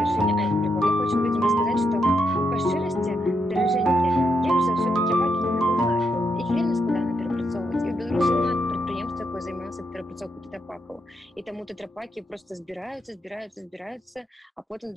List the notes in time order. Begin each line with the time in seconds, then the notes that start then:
Already playing: A#2 F3 A#3 D4 F4 C5 D5 F5 A5
0.18 G#2 A#5
0.51 D#3
0.81 G#3 D6
1.12 A#3
1.42 G#3 C6
1.57 A#5
1.74 A#3
2.03 F#2 C6
2.18 C#6
2.35 C#3
2.65 F#3 A#5
2.95 G#3
3.25 F#3
3.56 G#3 F#5
3.85 F2 A5
4.16 C3
4.47 F3 C6
4.78 A3
4.96 D#6
5.10 F3 D6
5.43 A3
5.61 C6
5.78 A#2 A#5
6.13 F3
6.49 A#3
6.89 D4
7.30 A#3
7.73 D4
8.10 A#1
8.14 F2
8.19 C4 D6
8.23 F4
8.27 A#4
8.32 D5